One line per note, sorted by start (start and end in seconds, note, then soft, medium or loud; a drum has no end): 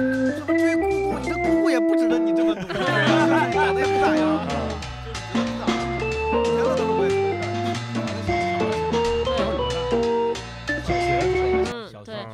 0.00 0.23 A1 medium
0.00 0.29 C4 medium
0.14 open hi-hat soft
0.26 0.75 G1 medium
0.26 0.37 D4 medium
0.26 open hi-hat soft
0.48 0.81 E4 loud
0.58 closed hi-hat medium
0.78 0.90 D2 medium
0.78 1.11 G4 medium
0.91 1.53 B1 medium
0.91 open hi-hat soft
1.11 1.22 G3 medium
1.11 1.23 B3 medium
1.11 1.23 E4 medium
1.11 1.23 A4 medium
1.23 1.46 F4 medium
1.23 closed hi-hat medium
1.44 1.55 G3 medium
1.44 1.55 B3 medium
1.44 1.56 E4 medium
1.44 2.51 E4 medium
1.44 1.56 A4 medium
1.44 open hi-hat soft
2.10 2.52 G3 soft
2.10 2.52 B3 medium
2.10 2.52 E4 medium
2.10 2.53 A4 medium
2.86 3.18 C3 medium
2.86 3.08 D4 medium
2.86 ride medium
3.06 3.38 E4 medium
3.06 snare medium
3.06 ride medium
3.19 3.51 B2 medium
3.19 3.38 G3 medium
3.19 3.38 B3 medium
3.19 3.38 E4 medium
3.19 hi-hat pedal medium
3.41 3.53 F4 medium
3.52 3.83 E2 medium
3.52 4.07 G4 loud
3.52 ride medium
3.84 4.03 G2 medium
3.84 hi-hat pedal medium
3.84 ride medium
4.04 4.10 G2 soft
4.04 4.47 D#3 medium
4.04 4.47 A3 medium
4.04 4.36 D#4 loud
4.04 ride soft
4.16 4.48 F2 medium
4.16 ride medium
4.49 4.81 D#2 medium
4.49 4.68 D#3 medium
4.49 4.68 A3 medium
4.49 4.68 D4 medium
4.49 hi-hat pedal medium
4.49 ride medium
4.70 ride soft
4.82 5.13 B1 medium
4.82 ride medium
5.13 5.45 A1 medium
5.13 hi-hat pedal medium
5.13 ride medium
5.34 5.77 A#3 medium
5.34 5.77 D4 medium
5.34 5.77 A4 medium
5.34 5.77 C5 medium
5.34 snare medium
5.34 ride soft
5.47 5.78 A#1 medium
5.47 ride medium
5.67 5.98 F4 medium
5.67 snare medium
5.67 ride medium
5.79 6.11 C2 medium
5.79 hi-hat pedal medium
5.99 6.34 A4 medium
5.99 ride soft
6.11 6.43 D2 medium
6.11 ride medium
6.32 6.63 A#3 medium
6.32 6.63 D4 medium
6.32 6.66 A#4 loud
6.32 6.63 C5 medium
6.44 6.76 E2 medium
6.44 hi-hat pedal medium
6.44 ride medium
6.65 7.07 D3 medium
6.65 7.08 A3 medium
6.65 7.08 C4 medium
6.65 7.08 F4 medium
6.65 6.78 C5 loud
6.65 ride soft
6.76 7.08 F2 medium
6.76 6.99 A4 medium
6.76 ride medium
6.99 7.31 G4 loud
7.09 7.41 G2 medium
7.09 hi-hat pedal medium
7.09 ride medium
7.32 7.73 F4 medium
7.42 7.73 G#2 medium
7.42 ride medium
7.53 snare soft
7.64 snare soft
7.74 8.06 A#2 medium
7.74 hi-hat pedal medium
7.74 ride medium
7.95 8.37 A3 medium
7.95 8.38 D4 medium
7.95 8.38 E4 medium
7.95 ride soft
8.07 8.39 G2 medium
8.07 ride medium
8.27 8.61 F4 medium
8.27 kick medium
8.27 crash medium
8.40 8.72 F#2 medium
8.40 hi-hat pedal medium
8.60 8.71 A3 medium
8.60 8.72 D4 medium
8.60 8.72 E4 medium
8.60 8.90 A4 medium
8.60 ride soft
8.72 9.03 E2 medium
8.72 ride medium
8.92 9.23 A#4 loud
8.92 snare medium
9.04 9.36 D2 medium
9.04 hi-hat pedal medium
9.04 ride medium
9.25 9.38 C5 loud
9.25 kick soft
9.25 ride soft
9.37 9.69 C#2 medium
9.37 9.56 B3 medium
9.37 9.56 E4 medium
9.37 9.56 G4 medium
9.37 9.57 C#5 medium
9.37 ride medium
9.59 9.92 B4 loud
9.70 10.01 B1 medium
9.70 hi-hat pedal medium
9.70 ride medium
9.91 10.33 A#3 medium
9.91 10.33 E4 medium
9.91 10.33 G4 medium
9.91 10.32 A#4 medium
9.91 ride soft
10.02 10.34 F#1 medium
10.02 ride medium
10.35 10.67 A#1 medium
10.35 hi-hat pedal medium
10.35 ride medium
10.67 10.99 B1 medium
10.67 10.77 D4 medium
10.67 ride medium
10.88 11.22 F4 medium
10.88 kick medium
10.88 crash medium
11.00 11.32 C2 medium
11.00 hi-hat pedal medium
11.21 11.33 F#4 medium
11.21 ride medium
11.33 11.64 D2 medium
11.33 11.64 F#4 loud
11.53 11.64 A3 medium
11.53 11.64 D4 medium
11.53 11.64 F#4 medium
11.65 11.72 F#2 medium
11.65 hi-hat pedal medium
11.65 ride medium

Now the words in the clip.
这么追姑姑，你这姑姑也不值得你这么努力啊， 就是长得也不咋样，嗯就是觉得不咋好看啊。古天乐那时候我也觉得有点奇，反正小孩小孩的审美啊，那会儿你多大？小学时候嗯对